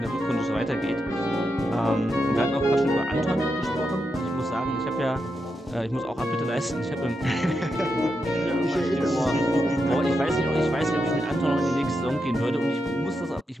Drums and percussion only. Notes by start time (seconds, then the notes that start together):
0.05 concert bass drum, snare, crash
0.17 snare
0.30 snare
0.56 concert bass drum
0.81 snare
1.06 concert bass drum
1.32 snare
1.58 concert bass drum, snare
1.71 snare
1.84 snare
2.09 concert bass drum, snare, crash
2.22 snare
2.35 snare
2.60 concert bass drum
2.86 snare
3.11 concert bass drum
3.37 snare
3.63 concert bass drum, snare
3.75 snare
3.88 snare
4.14 concert bass drum, snare, crash
4.26 snare
4.39 snare
4.65 concert bass drum
4.90 snare
5.16 concert bass drum, snare
5.67 concert bass drum, snare
6.18 concert bass drum, snare, crash
6.44 snare
6.57 snare
6.69 concert bass drum, snare
6.96 snare
7.08 snare
7.21 concert bass drum, snare
7.46 snare
7.71 concert bass drum, snare
7.84 snare
7.97 snare
8.23 concert bass drum, snare, crash
8.48 snare
8.62 snare
8.74 concert bass drum, snare
9.00 snare
9.13 snare
9.26 concert bass drum, snare
9.51 snare
9.77 concert bass drum, snare
9.90 snare
10.03 snare
10.28 concert bass drum, snare, crash
10.54 snare
10.67 snare
10.80 concert bass drum, snare
11.05 snare
11.19 snare
11.31 concert bass drum, snare
11.57 snare
11.83 concert bass drum, snare
11.96 snare
12.09 snare
12.34 concert bass drum, snare, crash
12.60 snare
12.73 snare
12.86 concert bass drum, snare
13.11 snare
13.24 snare
13.37 concert bass drum, snare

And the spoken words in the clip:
der Rückrunde so weitergeht. Ähm, und wir hatten auch gerade schon über Anton gesprochen. Ich muss sagen, ich habe ja, äh, ich muss auch Abbitte leisten. Ich habe im, im, im Frühjahr irgendwann stehen, boah, boah, ich weiß nicht, ich weiß nicht, ob ich mit Anton noch in die nächste Saison gehen würde. Und ich muss das, ich